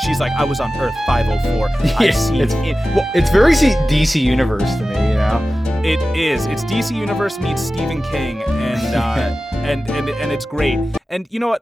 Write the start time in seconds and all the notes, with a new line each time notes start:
0.03 F1 F3 C4 D#4 A4 A5
0.27 G5
0.39 F3 C4 D#4 A4
0.52 G5
0.60 A5
0.73 F3 C4 D#4 A4
0.95 G#5
1.08 E1 E3 B3 D4 G#4
1.30 F5
1.43 E3 B3 D4 G#4
1.74 D5
1.79 E3 B3 D4 G#4 E5
2.13 A1 E3 G3 C4 E4 A4 D5
2.35 C5
2.48 E3 G3 C4 E4 A4 C5
2.70 E5
2.84 E3 G3 C4 E4 A4 G5
3.19 E1 E3 B3 D4 G#4 G#5
3.41 G#4
3.54 E3 B3 D4 G#4 B4
3.64 C5
3.90 E3 B3 D4 G#4 B4
4.24 A1 E3 G3 C4 E4 A4
4.59 B1 E3 G3 C4 E4 A4 F5
4.82 D#5
4.94 C2 E3 G3 C4 E4 A4 E5
5.18 D5
5.29 D2 D3 F3 C4 D4 A4 C5
5.53 E4
5.65 D3 F3 C4 D4 A4
5.88 C5
6.00 D3 F3 C4 D4 A4 B4
6.23 A4
6.35 A1 E3 G3 C4 E4 G4 A4
6.59 F4
6.71 E3 G3 C4 E4 A4
6.95 D4
7.07 E3 G3 C4 E4 A4
7.28 F4
7.41 E1 E3 G3 C4 E4 G4 A4
7.65 A4
7.77 E3 G3 C4 E4 A4 B4
7.99 D5
8.12 E3 G3 C4 E4 A4 C5
8.36 C#5
8.46 D2 D3 F3 C4 D4 A4 D5
8.72 E5
8.82 D3 F3 C4 D4 A4 F5
9.06 F#5
9.18 D3 F3 C4 D4 A4 F5
9.52 A1 D3 F3 C4 D4 A4
9.88 D3 F3 C4 D4 A4 D5
10.12 C5
10.23 D3 F3 C4 D4 A4
10.57 A1 E3 G3 C4 E4 A4
10.94 E3 G3 C4 E4 D5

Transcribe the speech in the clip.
she's like, I was on Earth 504. Yeah, I've seen it's, it. Well, it's very DC Universe to me, you know. It is. It's DC Universe meets Stephen King, and uh, and and and it's great. And you know what?